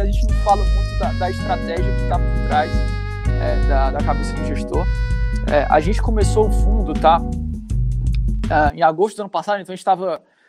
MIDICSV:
0, 0, Header, 1, 6, 480
1, 0, Start_track
1, 0, Tempo, 740741
1, 186, Time_signature, 4, 2, 24, 8
1, 5636, End_track
2, 0, Start_track
2, 0, Title_t, "Muted trumpet"
2, 0, Program_c, 0, 59
2, 203, Note_on_c, 0, 75, 107
2, 677, Note_on_c, 0, 73, 105
2, 687, Note_off_c, 0, 75, 0
2, 1121, Note_off_c, 0, 73, 0
2, 1121, Note_on_c, 0, 73, 73
2, 1163, Note_on_c, 0, 71, 91
2, 1173, Note_off_c, 0, 73, 0
2, 1366, Note_on_c, 0, 67, 58
2, 1376, Note_off_c, 0, 71, 0
2, 1400, Note_on_c, 0, 68, 100
2, 1409, Note_off_c, 0, 67, 0
2, 2113, Note_off_c, 0, 68, 0
2, 2121, Note_on_c, 0, 66, 97
2, 2567, Note_off_c, 0, 66, 0
2, 2605, Note_on_c, 0, 70, 91
2, 2890, Note_off_c, 0, 70, 0
2, 3081, Note_on_c, 0, 71, 91
2, 3528, Note_off_c, 0, 71, 0
2, 3566, Note_on_c, 0, 73, 80
2, 3910, Note_off_c, 0, 73, 0
2, 5636, End_track
3, 0, Start_track
3, 0, Title_t, "Vibraphone"
3, 0, Program_c, 1, 11
3, 0, Note_on_c, 1, 75, 56
3, 170, Note_off_c, 1, 75, 0
3, 899, Note_on_c, 1, 56, 65
3, 903, Note_on_c, 1, 61, 62
3, 907, Note_on_c, 1, 66, 58
3, 913, Note_on_c, 1, 70, 42
3, 915, Note_on_c, 1, 75, 73
3, 952, Note_on_c, 1, 71, 61
3, 959, Note_off_c, 1, 70, 0
3, 1582, Note_off_c, 1, 56, 0
3, 1585, Note_off_c, 1, 61, 0
3, 1587, Note_off_c, 1, 66, 0
3, 1591, Note_off_c, 1, 75, 0
3, 1609, Note_off_c, 1, 71, 0
3, 1619, Note_on_c, 1, 56, 71
3, 1626, Note_on_c, 1, 61, 61
3, 1628, Note_on_c, 1, 66, 53
3, 1631, Note_on_c, 1, 71, 59
3, 1637, Note_on_c, 1, 75, 79
3, 1803, Note_off_c, 1, 56, 0
3, 1806, Note_off_c, 1, 61, 0
3, 1808, Note_off_c, 1, 66, 0
3, 1809, Note_off_c, 1, 71, 0
3, 1812, Note_off_c, 1, 75, 0
3, 2099, Note_on_c, 1, 56, 63
3, 2103, Note_on_c, 1, 61, 58
3, 2107, Note_on_c, 1, 66, 65
3, 2113, Note_on_c, 1, 71, 61
3, 2116, Note_on_c, 1, 75, 60
3, 2157, Note_on_c, 1, 77, 72
3, 2161, Note_off_c, 1, 75, 0
3, 2783, Note_off_c, 1, 56, 0
3, 2785, Note_off_c, 1, 61, 0
3, 2787, Note_off_c, 1, 66, 0
3, 2790, Note_off_c, 1, 71, 0
3, 2812, Note_off_c, 1, 77, 0
3, 2819, Note_on_c, 1, 56, 68
3, 2821, Note_on_c, 1, 61, 64
3, 2826, Note_on_c, 1, 66, 64
3, 2832, Note_on_c, 1, 71, 65
3, 2833, Note_on_c, 1, 75, 80
3, 3003, Note_off_c, 1, 56, 0
3, 3004, Note_off_c, 1, 61, 0
3, 3006, Note_off_c, 1, 66, 0
3, 3009, Note_off_c, 1, 71, 0
3, 3010, Note_off_c, 1, 75, 0
3, 4015, Note_on_c, 1, 56, 77
3, 4021, Note_on_c, 1, 61, 63
3, 4023, Note_on_c, 1, 66, 68
3, 4027, Note_on_c, 1, 71, 67
3, 4033, Note_on_c, 1, 78, 81
3, 4701, Note_off_c, 1, 56, 0
3, 4704, Note_off_c, 1, 61, 0
3, 4705, Note_off_c, 1, 66, 0
3, 4707, Note_off_c, 1, 71, 0
3, 4710, Note_off_c, 1, 78, 0
3, 5636, End_track
4, 0, Start_track
4, 0, Title_t, "Upright bass"
4, 0, Program_c, 2, 32
4, 0, Note_on_c, 2, 31, 87
4, 164, Note_off_c, 2, 31, 0
4, 189, Note_on_c, 2, 32, 98
4, 643, Note_off_c, 2, 32, 0
4, 668, Note_on_c, 2, 30, 88
4, 1029, Note_off_c, 2, 30, 0
4, 1153, Note_on_c, 2, 34, 91
4, 1606, Note_off_c, 2, 34, 0
4, 1628, Note_on_c, 2, 31, 85
4, 2083, Note_off_c, 2, 31, 0
4, 2109, Note_on_c, 2, 32, 97
4, 2564, Note_off_c, 2, 32, 0
4, 2590, Note_on_c, 2, 30, 103
4, 2949, Note_off_c, 2, 30, 0
4, 3073, Note_on_c, 2, 34, 82
4, 3526, Note_off_c, 2, 34, 0
4, 3549, Note_on_c, 2, 31, 90
4, 4004, Note_off_c, 2, 31, 0
4, 4028, Note_on_c, 2, 32, 104
4, 4483, Note_off_c, 2, 32, 0
4, 4509, Note_on_c, 2, 39, 101
4, 4869, Note_off_c, 2, 39, 0
4, 4992, Note_on_c, 2, 35, 91
4, 5351, Note_off_c, 2, 35, 0
4, 5472, Note_on_c, 2, 31, 85
4, 5636, Note_off_c, 2, 31, 0
4, 5636, End_track
5, 0, Start_track
5, 0, Title_t, "Muted upright bass strokes"
5, 1050, Note_on_c, 9, 29, 44
5, 1115, Note_off_c, 9, 29, 0
5, 2971, Note_on_c, 9, 29, 47
5, 3036, Note_off_c, 9, 29, 0
5, 4895, Note_on_c, 9, 29, 46
5, 4960, Note_off_c, 9, 29, 0
5, 5375, Note_on_c, 9, 29, 42
5, 5440, Note_off_c, 9, 29, 0
5, 5636, End_track
6, 0, Start_track
6, 0, Title_t, "Drums"
6, 89, Note_on_c, 9, 36, 84
6, 90, Note_on_c, 9, 82, 47
6, 154, Note_off_c, 9, 36, 0
6, 155, Note_off_c, 9, 82, 0
6, 186, Note_on_c, 9, 42, 87
6, 186, Note_on_c, 9, 49, 97
6, 186, Note_on_c, 9, 82, 57
6, 187, Note_on_c, 9, 36, 116
6, 250, Note_off_c, 9, 42, 0
6, 251, Note_off_c, 9, 36, 0
6, 251, Note_off_c, 9, 49, 0
6, 251, Note_off_c, 9, 82, 0
6, 328, Note_on_c, 9, 63, 51
6, 328, Note_on_c, 9, 82, 46
6, 392, Note_off_c, 9, 63, 0
6, 392, Note_off_c, 9, 82, 0
6, 429, Note_on_c, 9, 82, 49
6, 432, Note_on_c, 9, 36, 83
6, 432, Note_on_c, 9, 42, 57
6, 494, Note_off_c, 9, 82, 0
6, 497, Note_off_c, 9, 36, 0
6, 497, Note_off_c, 9, 42, 0
6, 568, Note_on_c, 9, 82, 39
6, 633, Note_off_c, 9, 82, 0
6, 665, Note_on_c, 9, 82, 55
6, 667, Note_on_c, 9, 38, 86
6, 668, Note_on_c, 9, 42, 83
6, 730, Note_off_c, 9, 82, 0
6, 732, Note_off_c, 9, 38, 0
6, 733, Note_off_c, 9, 42, 0
6, 815, Note_on_c, 9, 82, 46
6, 880, Note_off_c, 9, 82, 0
6, 907, Note_on_c, 9, 64, 71
6, 907, Note_on_c, 9, 82, 41
6, 910, Note_on_c, 9, 42, 63
6, 972, Note_off_c, 9, 64, 0
6, 972, Note_off_c, 9, 82, 0
6, 975, Note_off_c, 9, 42, 0
6, 1049, Note_on_c, 9, 63, 62
6, 1049, Note_on_c, 9, 82, 48
6, 1114, Note_off_c, 9, 63, 0
6, 1114, Note_off_c, 9, 82, 0
6, 1146, Note_on_c, 9, 82, 66
6, 1148, Note_on_c, 9, 42, 76
6, 1150, Note_on_c, 9, 36, 87
6, 1211, Note_off_c, 9, 82, 0
6, 1213, Note_off_c, 9, 42, 0
6, 1215, Note_off_c, 9, 36, 0
6, 1288, Note_on_c, 9, 42, 44
6, 1292, Note_on_c, 9, 82, 44
6, 1353, Note_off_c, 9, 42, 0
6, 1357, Note_off_c, 9, 82, 0
6, 1385, Note_on_c, 9, 36, 95
6, 1387, Note_on_c, 9, 42, 68
6, 1393, Note_on_c, 9, 64, 46
6, 1393, Note_on_c, 9, 82, 39
6, 1450, Note_off_c, 9, 36, 0
6, 1452, Note_off_c, 9, 42, 0
6, 1458, Note_off_c, 9, 64, 0
6, 1458, Note_off_c, 9, 82, 0
6, 1530, Note_on_c, 9, 63, 68
6, 1530, Note_on_c, 9, 82, 49
6, 1595, Note_off_c, 9, 63, 0
6, 1595, Note_off_c, 9, 82, 0
6, 1629, Note_on_c, 9, 38, 103
6, 1630, Note_on_c, 9, 82, 62
6, 1632, Note_on_c, 9, 42, 87
6, 1693, Note_off_c, 9, 38, 0
6, 1695, Note_off_c, 9, 82, 0
6, 1697, Note_off_c, 9, 42, 0
6, 1770, Note_on_c, 9, 36, 95
6, 1779, Note_on_c, 9, 63, 64
6, 1779, Note_on_c, 9, 82, 47
6, 1835, Note_off_c, 9, 36, 0
6, 1844, Note_off_c, 9, 63, 0
6, 1844, Note_off_c, 9, 82, 0
6, 1867, Note_on_c, 9, 42, 78
6, 1869, Note_on_c, 9, 64, 55
6, 1869, Note_on_c, 9, 82, 43
6, 1932, Note_off_c, 9, 42, 0
6, 1934, Note_off_c, 9, 64, 0
6, 1934, Note_off_c, 9, 82, 0
6, 2013, Note_on_c, 9, 82, 43
6, 2078, Note_off_c, 9, 82, 0
6, 2106, Note_on_c, 9, 42, 91
6, 2107, Note_on_c, 9, 36, 120
6, 2110, Note_on_c, 9, 82, 49
6, 2171, Note_off_c, 9, 42, 0
6, 2172, Note_off_c, 9, 36, 0
6, 2175, Note_off_c, 9, 82, 0
6, 2249, Note_on_c, 9, 63, 53
6, 2249, Note_on_c, 9, 82, 58
6, 2313, Note_off_c, 9, 63, 0
6, 2313, Note_off_c, 9, 82, 0
6, 2350, Note_on_c, 9, 42, 63
6, 2352, Note_on_c, 9, 36, 89
6, 2352, Note_on_c, 9, 82, 43
6, 2415, Note_off_c, 9, 42, 0
6, 2416, Note_off_c, 9, 36, 0
6, 2417, Note_off_c, 9, 82, 0
6, 2494, Note_on_c, 9, 82, 40
6, 2559, Note_off_c, 9, 82, 0
6, 2589, Note_on_c, 9, 38, 103
6, 2590, Note_on_c, 9, 42, 82
6, 2592, Note_on_c, 9, 82, 57
6, 2654, Note_off_c, 9, 38, 0
6, 2655, Note_off_c, 9, 42, 0
6, 2656, Note_off_c, 9, 82, 0
6, 2737, Note_on_c, 9, 82, 43
6, 2802, Note_off_c, 9, 82, 0
6, 2829, Note_on_c, 9, 42, 65
6, 2830, Note_on_c, 9, 64, 67
6, 2830, Note_on_c, 9, 82, 43
6, 2894, Note_off_c, 9, 42, 0
6, 2895, Note_off_c, 9, 64, 0
6, 2895, Note_off_c, 9, 82, 0
6, 2968, Note_on_c, 9, 63, 59
6, 2968, Note_on_c, 9, 82, 40
6, 3033, Note_off_c, 9, 63, 0
6, 3033, Note_off_c, 9, 82, 0
6, 3065, Note_on_c, 9, 82, 66
6, 3069, Note_on_c, 9, 42, 78
6, 3071, Note_on_c, 9, 36, 86
6, 3129, Note_off_c, 9, 82, 0
6, 3134, Note_off_c, 9, 42, 0
6, 3136, Note_off_c, 9, 36, 0
6, 3207, Note_on_c, 9, 42, 43
6, 3214, Note_on_c, 9, 82, 46
6, 3272, Note_off_c, 9, 42, 0
6, 3279, Note_off_c, 9, 82, 0
6, 3305, Note_on_c, 9, 36, 84
6, 3308, Note_on_c, 9, 42, 69
6, 3315, Note_on_c, 9, 64, 54
6, 3315, Note_on_c, 9, 82, 40
6, 3370, Note_off_c, 9, 36, 0
6, 3373, Note_off_c, 9, 42, 0
6, 3379, Note_off_c, 9, 64, 0
6, 3379, Note_off_c, 9, 82, 0
6, 3454, Note_on_c, 9, 63, 65
6, 3454, Note_on_c, 9, 82, 47
6, 3519, Note_off_c, 9, 63, 0
6, 3519, Note_off_c, 9, 82, 0
6, 3550, Note_on_c, 9, 38, 116
6, 3550, Note_on_c, 9, 82, 71
6, 3554, Note_on_c, 9, 42, 82
6, 3615, Note_off_c, 9, 38, 0
6, 3615, Note_off_c, 9, 82, 0
6, 3619, Note_off_c, 9, 42, 0
6, 3695, Note_on_c, 9, 63, 73
6, 3695, Note_on_c, 9, 82, 47
6, 3760, Note_off_c, 9, 63, 0
6, 3760, Note_off_c, 9, 82, 0
6, 3785, Note_on_c, 9, 36, 82
6, 3785, Note_on_c, 9, 38, 35
6, 3786, Note_on_c, 9, 42, 72
6, 3788, Note_on_c, 9, 64, 56
6, 3788, Note_on_c, 9, 82, 42
6, 3850, Note_off_c, 9, 36, 0
6, 3850, Note_off_c, 9, 38, 0
6, 3851, Note_off_c, 9, 42, 0
6, 3852, Note_off_c, 9, 64, 0
6, 3852, Note_off_c, 9, 82, 0
6, 3929, Note_on_c, 9, 36, 77
6, 3931, Note_on_c, 9, 82, 44
6, 3994, Note_off_c, 9, 36, 0
6, 3995, Note_off_c, 9, 82, 0
6, 4025, Note_on_c, 9, 82, 54
6, 4026, Note_on_c, 9, 42, 92
6, 4027, Note_on_c, 9, 36, 122
6, 4089, Note_off_c, 9, 82, 0
6, 4090, Note_off_c, 9, 42, 0
6, 4091, Note_off_c, 9, 36, 0
6, 4164, Note_on_c, 9, 63, 55
6, 4164, Note_on_c, 9, 82, 54
6, 4229, Note_off_c, 9, 63, 0
6, 4229, Note_off_c, 9, 82, 0
6, 4267, Note_on_c, 9, 82, 51
6, 4270, Note_on_c, 9, 42, 62
6, 4271, Note_on_c, 9, 36, 95
6, 4331, Note_off_c, 9, 82, 0
6, 4335, Note_off_c, 9, 42, 0
6, 4336, Note_off_c, 9, 36, 0
6, 4406, Note_on_c, 9, 82, 37
6, 4470, Note_off_c, 9, 82, 0
6, 4503, Note_on_c, 9, 82, 50
6, 4505, Note_on_c, 9, 38, 102
6, 4507, Note_on_c, 9, 42, 75
6, 4568, Note_off_c, 9, 82, 0
6, 4570, Note_off_c, 9, 38, 0
6, 4571, Note_off_c, 9, 42, 0
6, 4651, Note_on_c, 9, 82, 45
6, 4716, Note_off_c, 9, 82, 0
6, 4743, Note_on_c, 9, 64, 67
6, 4743, Note_on_c, 9, 82, 46
6, 4747, Note_on_c, 9, 42, 63
6, 4808, Note_off_c, 9, 64, 0
6, 4808, Note_off_c, 9, 82, 0
6, 4812, Note_off_c, 9, 42, 0
6, 4883, Note_on_c, 9, 63, 61
6, 4883, Note_on_c, 9, 82, 43
6, 4948, Note_off_c, 9, 63, 0
6, 4948, Note_off_c, 9, 82, 0
6, 4980, Note_on_c, 9, 82, 60
6, 4988, Note_on_c, 9, 42, 85
6, 4990, Note_on_c, 9, 36, 84
6, 5045, Note_off_c, 9, 82, 0
6, 5053, Note_off_c, 9, 42, 0
6, 5055, Note_off_c, 9, 36, 0
6, 5129, Note_on_c, 9, 42, 41
6, 5130, Note_on_c, 9, 82, 43
6, 5194, Note_off_c, 9, 42, 0
6, 5195, Note_off_c, 9, 82, 0
6, 5225, Note_on_c, 9, 36, 93
6, 5227, Note_on_c, 9, 42, 72
6, 5227, Note_on_c, 9, 64, 52
6, 5227, Note_on_c, 9, 82, 35
6, 5289, Note_off_c, 9, 36, 0
6, 5292, Note_off_c, 9, 42, 0
6, 5292, Note_off_c, 9, 64, 0
6, 5292, Note_off_c, 9, 82, 0
6, 5366, Note_on_c, 9, 63, 73
6, 5366, Note_on_c, 9, 82, 50
6, 5431, Note_off_c, 9, 63, 0
6, 5431, Note_off_c, 9, 82, 0
6, 5465, Note_on_c, 9, 82, 62
6, 5466, Note_on_c, 9, 38, 105
6, 5470, Note_on_c, 9, 42, 80
6, 5530, Note_off_c, 9, 82, 0
6, 5531, Note_off_c, 9, 38, 0
6, 5535, Note_off_c, 9, 42, 0
6, 5609, Note_on_c, 9, 36, 88
6, 5609, Note_on_c, 9, 63, 69
6, 5609, Note_on_c, 9, 82, 50
6, 5636, Note_off_c, 9, 36, 0
6, 5636, Note_off_c, 9, 63, 0
6, 5636, Note_off_c, 9, 82, 0
6, 5636, End_track
0, 0, End_of_file